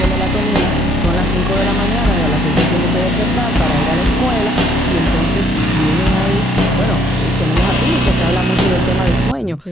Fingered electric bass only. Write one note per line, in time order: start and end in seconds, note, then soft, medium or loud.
0.00 0.39 B0 loud
0.53 0.96 D1 loud
1.04 1.47 F#1 loud
1.55 2.40 F#1 loud
2.55 3.40 A1 loud
3.56 4.41 B0 loud
4.56 4.98 D1 medium
5.07 5.49 F#1 medium
5.56 6.42 A1 medium
6.56 7.42 F#1 loud
7.57 8.42 B0 loud
8.56 8.99 D1 medium
9.07 9.31 F#1 medium